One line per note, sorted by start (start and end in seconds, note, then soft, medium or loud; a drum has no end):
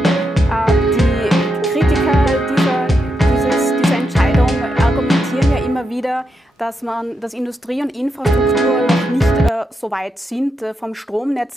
0.00 0.61 G#3 medium
0.00 0.61 B3 medium
0.00 0.61 C#4 medium
0.00 0.62 E4 medium
0.00 0.62 G#4 loud
0.05 0.33 C#5 medium
0.05 snare loud
0.05 closed hi-hat medium
0.36 kick medium
0.36 closed hi-hat medium
0.67 1.56 G#3 medium
0.67 1.56 C4 medium
0.67 1.57 D#4 medium
0.67 1.57 F#4 medium
0.67 0.96 G#4 loud
0.67 1.57 G#4 loud
0.67 kick loud
0.67 closed hi-hat medium
0.99 1.28 C5 medium
0.99 kick medium
0.99 closed hi-hat medium
1.31 1.60 C5 medium
1.31 snare loud
1.31 closed hi-hat loud
1.62 1.91 G#4 medium
1.62 closed hi-hat medium
1.80 1.93 G#3 loud
1.80 1.93 C4 medium
1.80 1.94 D#4 medium
1.80 1.94 F#4 medium
1.80 1.95 G#4 loud
1.80 kick loud
1.94 3.12 G#3 medium
1.94 3.13 C4 medium
1.94 3.13 D#4 medium
1.94 3.13 F#4 medium
1.94 3.14 G#4 loud
1.94 closed hi-hat medium
2.13 kick medium
2.26 2.43 C5 medium
2.26 closed hi-hat medium
2.57 snare loud
2.57 closed hi-hat medium
2.89 kick medium
2.89 closed hi-hat medium
3.19 3.48 G#3 medium
3.19 3.48 B3 medium
3.19 3.49 C#4 medium
3.19 3.49 E4 medium
3.19 3.50 G#4 loud
3.19 kick loud
3.19 closed hi-hat medium
3.49 3.97 G#3 medium
3.49 3.97 B3 medium
3.49 3.97 C#4 medium
3.49 3.98 E4 medium
3.49 3.98 G#4 loud
3.49 closed hi-hat medium
3.84 snare loud
3.84 closed hi-hat loud
4.15 4.74 G#3 medium
4.15 4.75 B3 medium
4.15 4.75 C#4 medium
4.15 4.75 E4 medium
4.15 4.75 G#4 loud
4.15 kick medium
4.15 closed hi-hat medium
4.34 kick loud
4.48 closed hi-hat medium
4.76 5.66 G#3 medium
4.76 5.66 B3 medium
4.76 5.67 C#4 medium
4.76 5.67 E4 medium
4.76 5.67 G#4 loud
4.76 kick loud
4.76 closed hi-hat medium
5.10 snare loud
5.10 closed hi-hat medium
5.42 kick medium
5.42 closed hi-hat medium
8.25 8.53 G#3 loud
8.25 8.53 B3 medium
8.25 8.54 C#4 medium
8.25 8.54 E4 medium
8.25 8.73 G#4 loud
8.25 8.55 G#4 loud
8.25 kick loud
8.25 closed hi-hat medium
8.54 9.02 G#3 medium
8.54 9.02 B3 medium
8.54 9.03 C#4 medium
8.54 9.03 E4 medium
8.54 9.03 G#4 loud
8.54 closed hi-hat medium
8.77 9.48 B4 medium
8.89 snare loud
8.89 closed hi-hat loud
9.20 9.48 G#3 medium
9.20 9.48 B3 medium
9.20 9.48 C#4 medium
9.20 9.48 E4 medium
9.20 9.48 G#4 loud
9.20 kick medium
9.20 closed hi-hat medium
9.40 kick loud